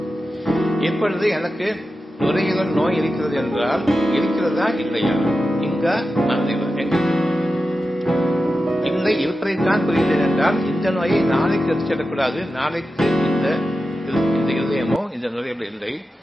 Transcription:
grand piano
Already playing: E3 G#3 B3 D#4 F#4
0.45 E3 G#3 A#3 D#4 E4
0.55 F#4
2.20 E3 G#3 A#3 D#4 F#4
2.74 E3 G#3 A#3 D#4 F#4
3.36 C#4 A#4
3.52 G#4
3.73 A#3 F#4
3.87 G#3 B3 C#4 D#4 E4
5.02 D#3 G#3 B3 C#4 E4
5.24 D#3 G#3 B3 C#4 D#4
6.16 D3 G#3 B3 C#4 F4
6.91 E3 F#3 B3 C#4 F#4
8.05 E3 F#3 B3 C#4 E4
8.45 D#4 B4
8.67 F#4 D#5
8.83 E4 C#5
9.05 D#4 B4
9.57 E3 G#3 A#3 C#4 F#4
9.95 E3 G#3 A#3 C#4 F#4
11.09 E3 G#3 A#3 C#4 E4
11.31 E3 G#3 A#3 C#4 F#4
12.99 E3 G#3 A#3 C#4 F#4
14.13 E3 G#3 A#3 C#4 E4
14.88 E3 G#3 A#3 C#4 E4

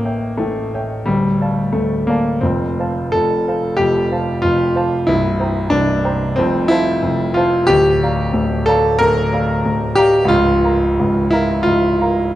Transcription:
grand piano
Already playing: A1 A2 A#3
0.05 C#5 E5 G5
0.37 A1 A2 A3
0.74 C#5 E5 G5
1.06 D1 D2 G3
1.42 D5 F5 A5
1.73 D1 D2 A3
2.07 A#3 D5 F5 A5
2.41 F1 F2 C4
2.79 C5 F5 A5
3.12 F1 F2 A4
3.48 C5 F5 A5
3.77 F1 F2 G4
4.12 C5 F5 A5
4.42 F1 F2 F4
4.76 C5 F5 A5
5.07 C1 C2 E4
5.40 C5 G5 A#5
5.70 C1 C2 D4
6.05 C5 G5 A#5
6.36 F1 F2 C4
6.68 E4 C5 F5 A5
7.02 F1 F2
7.34 F4 C5 F5 A5
7.67 D1 D2 G4
8.03 D5 F5 A#5
8.33 D1 D2
8.66 A4 D5 F5 A#5
8.99 D1 D2 A#4
9.33 D5 F5 A#5
9.65 D1 D2
9.95 G4 D5 F5 A#5
10.25 C#2 F4
10.30 C#1
10.64 A#4 F5 A#5
11.00 C#1 C#2
11.31 E4 A#4 F5 A#5
11.63 C#1 C#2 F4
12.01 A#4 F5 A#5

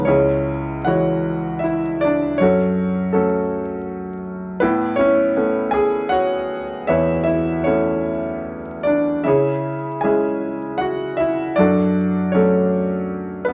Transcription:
grand piano
0.05 C#2 C#4 E4 G#4 C#5
0.84 E3 G#3 E4 F#4 C#5 F#5
1.59 E5
1.64 E4
2.01 D4 D5
2.38 F#2 C#4 C#5
2.42 F#4 A4
3.13 F#3 A3 C#4 A4
4.60 A2 B3 E4 B4
4.96 C#4 E4 C#5
5.36 A3 B3 C#4
5.71 G#4 G#5
6.09 F#4 C#5 F#5
6.87 E2 E4 B4 C#5 E5
7.24 E4 E5
7.64 A3 B3 C#4 E4 C#5
8.83 D4 D5
9.24 C#3 E4 G#4 C#5 E5
10.01 G#3 C#4 E4 G#4 E5 G#5
10.78 F#4 F#5
11.17 E4 E5
11.56 F#2 D4 F#4 A4 D5
12.32 F#3 A3 C#4 C#5
12.36 A4
13.45 B3 B4

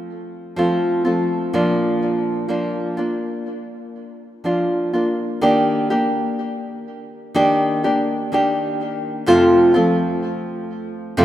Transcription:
nylon-string guitar
Already playing: F3 A3 C4 F4
0.56 F3 A3 C4 F4
1.05 F3 A3 C4 F4
1.53 A#2 F3 A#3 D4 F4
2.48 F3 A#3 D4 F4
2.97 A#3 D4 F4
4.44 F3 A#3 D4 F4
4.93 A#3 D4 F4
5.41 D#3 A#3 D4 G4
5.90 A#3 D4 G4
7.34 D#3 A#3 D4 G4
7.84 A#3 D4 G4
8.32 D#3 A#3 D4 G4
9.26 F2 C3 F3 A3 C4 F4
9.74 F3 A3 C4 F4
11.17 F2 C3 F3 A3 C4 F4

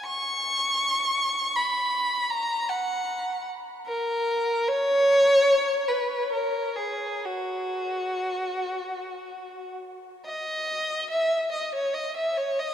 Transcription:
violin
0.05 C#6
1.56 B5
2.30 A#5
2.68 F#5
3.87 A#4
4.68 C#5
5.88 B4
6.31 A#4
6.75 G#4
7.25 F#4
10.26 D#5
11.10 E5
11.52 D#5
11.75 C#5
11.94 D#5
12.16 E5
12.37 C#5
12.59 D#5

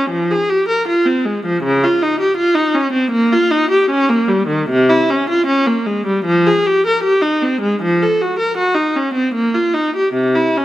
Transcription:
viola
Already playing: C#4
0.10 F3
0.31 G#4
0.50 G4
0.69 A#4
0.88 F4
1.06 C4
1.25 G#3
1.46 F3
1.63 C#3
1.83 F4
2.02 D#4
2.20 G4
2.37 F4
2.55 D#4
2.75 C#4
2.92 C4
3.11 A#3
3.32 F4
3.51 D#4
3.71 G4
3.90 C#4
4.09 A#3
4.28 G3
4.48 D#3
4.70 C3
4.90 E4
5.10 C#4
5.30 F4
5.47 C#4
5.67 A#3
5.86 G#3
6.06 G3
6.25 F3
6.47 G#4
6.67 G4
6.87 A#4
7.03 G4
7.22 D#4
7.42 C4
7.61 G#3
7.82 F3
8.02 A4
8.21 F#4
8.39 A#4
8.57 F#4
8.74 D#4
8.96 C#4
9.14 C4
9.34 A#3
9.54 F4
9.74 D#4
9.96 G4
10.13 C3
10.35 E4
10.58 C#4

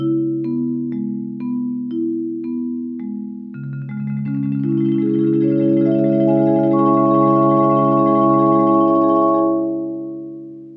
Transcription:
marimba
Already playing: C#3
0.00 E4
0.44 B3
0.92 G#3
1.40 B3
1.91 E4
2.44 B3
3.00 G#3
3.54 C#3
3.64 C#3
3.73 C#3
3.82 C#3
3.89 C#3 G#3
3.98 C#3 G#3
4.08 C#3 G#3
4.17 C#3 G#3
4.25 C#3 G#3 C#4
4.34 C#3 G#3 C#4
4.43 C#3 G#3 C#4
4.52 C#3 G#3 C#4
4.60 G#3 C#4 E4
4.65 C#3 C#4
4.71 G#3 E4
4.75 C#3 C#4 E4
4.81 G#3
4.85 C#3 G#3 C#4 E4
4.92 C#4 E4
4.96 C#3 G#3
5.00 C#4 E4 G#4
5.06 C#3 G#3 C#4 E4
5.11 C#3 E4 G#4
5.16 G#3 C#4 G#4
5.21 C#3 E4
5.25 G#3 C#4 E4 G#4
5.33 C#3 G#3 C#4 E4 G#4
5.41 C#3 G#3 C#4 E4 G#4 C#5
5.48 C#3 G#3 E4 G#4 C#5
5.52 C#4 E4
5.58 G#3 C#4 G#4 C#5
5.62 C#3 E4 G#4 C#5
5.68 C#3 G#3 C#4 E4
5.72 G#4 C#5
5.77 G#3 C#4 E4 C#5
5.81 C#3 E4 G#4
5.85 G#3 C#4 C#5 E5
5.89 C#3 E4 G#4 E5
5.94 G#3 C#4 C#5
5.98 C#3 E4 G#4 C#5 E5
6.04 G#3 C#4 E4 G#4 E5
6.08 C#3 C#4 C#5 E5
6.13 G#3 E4 G#4 C#5
6.18 C#3 G#3 C#4 E4 C#5 E5
6.23 G#4 E5
6.28 C#3 G#3 C#4 E4 G#4 C#5 G#5
6.33 E4 C#5 E5 G#5
6.37 C#3 G#3 C#4 G#4 E5 G#5
6.42 C#4 E4 C#5 E5
6.47 C#3 G#3 E4 G#4 C#5 G#5
6.53 G#3 C#4 E4 G#4 E5 G#5
6.57 C#3 C#5 E5 G#5
6.63 G#3 C#4 E4 G#4 C#5 E5 G#5
6.68 C#3 G#3 C#4 E4 G#4
6.72 C#5 E5 G#5 C#6
6.77 C#3 G#3 C#4 E4 G#4 C#5 E5 G#5 C#6
6.85 C#3 G#3 C#4 E4 G#4 C#5 E5 G#5 C#6
6.91 E4 G#4 C#5 E5 G#5 C#6
6.97 C#3 G#3 C#4 E4 G#5 C#6
7.01 C#4 G#4 C#5 E5 C#6
7.06 C#3 G#3 E4 C#5 E5 G#5 C#6
7.11 C#3 G#3 C#4 E4 G#4 C#5 G#5
7.16 G#4 E5 G#5 C#6
7.21 G#3 C#4 E4 C#5 E5 G#5 C#6
7.25 C#3 E4 G#4 C#5 C#6
7.30 G#3 C#4 E5 G#5 C#6
7.34 C#3 E4 G#4 C#5 E5 G#5
7.38 G#3 C#4 C#5 C#6
7.43 C#3 C#4 E4 G#4 E5 G#5 C#6
7.49 C#3 G#3 E4 G#4 C#5 E5 G#5 C#6
7.55 C#4 E4 C#5 E5 G#5 C#6
7.59 C#3 G#3 C#4 G#4
7.63 E4 C#5 E5 G#5 C#6
7.68 G#3 E4 G#4 C#5 E5 G#5 C#6
7.72 C#3 C#4 G#4 C#6
7.77 G#3 C#4 E4 C#5 E5 G#5
7.81 C#3 E4 G#4 E5 G#5 C#6
7.85 G#3 C#4 C#5 C#6
7.90 C#3 E4 G#4 C#5 E5 G#5 C#6
7.96 C#3 G#3 C#4 E4 G#4 C#5 E5 G#5 C#6
8.02 C#4 E5 G#5 C#6
8.06 C#3 G#3 E4 G#4 C#5 G#5
8.11 C#4 E4 C#5 E5 C#6
8.15 C#3 G#3 G#4 E5 G#5 C#6
8.19 E4 G#4 C#5 G#5 C#6
8.24 G#3 C#4 C#5 E5
8.29 C#3 C#4 E4 G#4 E5 G#5 C#6
8.33 G#3 C#5 G#5 C#6
8.38 C#4 E4 G#4 C#5 E5 G#5 C#6
8.43 G#3 E4 C#5 E5
8.47 C#4 G#4 G#5 C#6
8.52 G#3 E4 G#4 C#5 E5 G#5 C#6
8.59 G#3 C#4 E4 C#5 E5 G#5 C#6
8.63 G#3 E4 G#4 C#5 C#6
8.68 C#4 G#4 E5 G#5
8.73 C#4 E4 C#5 E5 G#5 C#6
8.79 E4 G#4 C#5 E5 G#5 C#6
8.85 C#4 E4 G#4 C#5 G#5 C#6
8.89 E5 C#6
8.94 C#4 E4 G#4 C#5 E5 G#5 C#6
9.01 C#4 E4 G#4 C#5 E5 G#5 C#6
9.08 E4 G#4 C#5 E5 G#5 C#6
9.15 E4 C#5 E5 G#5 C#6
9.19 G#4 C#5 G#5 C#6
9.23 E4 G#4 E5
9.28 E4 C#5 E5 G#5 C#6
9.34 G#4 C#5 E5 G#5 C#6
9.38 E4

